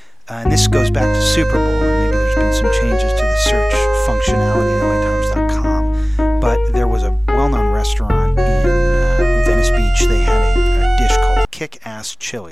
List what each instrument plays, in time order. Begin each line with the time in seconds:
0.45 upright bass G#1, grand piano F#4
0.72 grand piano F4, accordion D#5
1.00 grand piano D#4, accordion C5
1.54 grand piano D#4, accordion A#4
1.81 grand piano D#4
2.11 accordion C5
2.36 grand piano D#4
2.64 grand piano A#4, accordion C5
2.90 grand piano F#4, accordion C#5
3.19 accordion D#5
3.46 grand piano G#4
3.71 grand piano G#4, accordion C5
4.27 upright bass G#1, grand piano F#4, accordion C5
4.55 grand piano F4
4.82 grand piano D#4
5.36 grand piano D#4
5.64 grand piano D#4
6.19 grand piano D#4
6.46 grand piano A#4
6.74 grand piano F#4
7.28 grand piano G#4
7.56 grand piano G#4
8.10 upright bass F1, grand piano A4
8.37 grand piano F#4, accordion C#5
8.64 grand piano F4, accordion C5
9.19 grand piano F4, accordion D#5
9.46 grand piano F4
9.74 accordion F5
10.00 grand piano F4
10.28 grand piano A4, accordion F5
10.56 grand piano F4
10.83 accordion F#5
11.10 grand piano A4
11.36 grand piano A4, accordion F5